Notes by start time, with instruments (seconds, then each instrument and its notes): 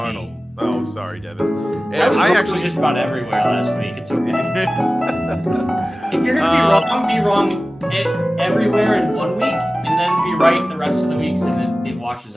0.04 upright bass E1
0.61 grand piano B3 D#4 E4 F#4
0.72 upright bass G#1
1.39 upright bass C#2, grand piano A3 C#4 E4 G#4
1.64 grand piano G#4
1.73 upright bass G#2
1.98 grand piano B4
2.07 upright bass F#2, grand piano A3 C#4 E4 G#4 A4
2.31 grand piano G#4
2.41 upright bass E2
2.74 upright bass B1, grand piano A3 C#4 D4 F#4
2.98 grand piano D5
3.08 upright bass C#2
3.33 grand piano F#5
3.41 upright bass B1, grand piano G#3 B3 F#4 E5
3.45 grand piano D4
3.67 grand piano D5
3.76 upright bass G#1
3.98 muted upright bass stroke
4.10 upright bass A1, grand piano G#3 B3 C#4 E4
4.33 grand piano E5
4.43 upright bass B1
4.67 grand piano G#5
4.76 upright bass C#2, grand piano G#3 B3 C#4 E4
4.80 grand piano F#5
5.01 grand piano E5
5.11 upright bass E2
5.44 upright bass A2, grand piano G3 B3 C#4 F#4
5.69 grand piano F#5
5.78 upright bass G2
5.82 grand piano G5
6.03 grand piano G5
6.12 upright bass F#2, grand piano B3 C#4 E4 G4
6.46 upright bass E2
6.71 grand piano E5
6.80 upright bass D2, grand piano F#5
7.04 grand piano F#5
7.14 upright bass E2
7.25 upright bass D2
7.35 upright bass C#2, grand piano F#3 G#3 C#4 E4
7.47 upright bass C#2
7.81 upright bass A#1, grand piano C#5
8.05 grand piano B4
8.14 upright bass A1, grand piano C5
8.39 grand piano C#5
8.48 upright bass B1, grand piano G3 B3 C4 E4 D5
8.73 grand piano E5
8.81 upright bass D2, grand piano F#3 B3 C4 E4
8.86 grand piano F#5
9.08 grand piano A4
9.16 upright bass C2
9.20 grand piano C5
9.41 grand piano E5
9.50 upright bass B1, grand piano F#5
9.75 grand piano G5
9.83 upright bass C#2, grand piano A5
10.08 grand piano C#6
10.18 upright bass D2, grand piano B5
10.39 grand piano F#3 A3 B3 C#4 D6
10.51 upright bass F#2
10.85 upright bass G#2, grand piano F#3 G#3 B3 D4
11.19 upright bass F#2
11.41 grand piano F3 A3 B3 F4
11.52 upright bass A2
11.86 upright bass F2